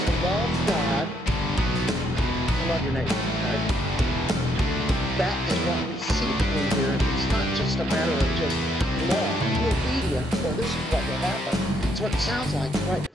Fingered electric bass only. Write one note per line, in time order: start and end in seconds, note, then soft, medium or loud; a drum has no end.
0.08 0.64 E1 medium
0.68 0.96 A1 loud
0.99 muted fingered electric bass stroke soft
1.27 1.55 G1 medium
1.58 1.86 B1 loud
1.88 2.16 E1 medium
2.18 2.46 E1 medium
2.49 2.76 B1 loud
2.79 3.07 E1 medium
3.10 3.65 A1 medium
3.69 3.97 G1 medium
3.99 4.27 E1 medium
4.30 4.57 E1 medium
4.59 4.87 D2 loud
4.89 5.45 C2 medium
5.51 5.78 E2 medium
5.80 muted fingered electric bass stroke soft
6.10 6.38 D2 medium
6.40 6.68 G2 loud
6.71 6.98 C2 medium
7.00 7.28 C2 loud
7.30 7.58 G2 loud
7.61 7.88 C2 medium
7.91 8.19 E2 loud
8.21 8.77 E2 loud
8.81 9.09 C2 medium
9.12 9.39 G2 medium
9.42 9.70 A2 loud
9.72 9.91 E1 medium
10.02 10.21 E1 medium
10.32 10.51 E1 medium
10.61 10.81 E1 medium
10.92 11.30 C2 medium
11.53 11.91 F#1 medium
12.13 12.32 G1 medium
12.44 12.63 G1 medium
12.74 12.93 G1 medium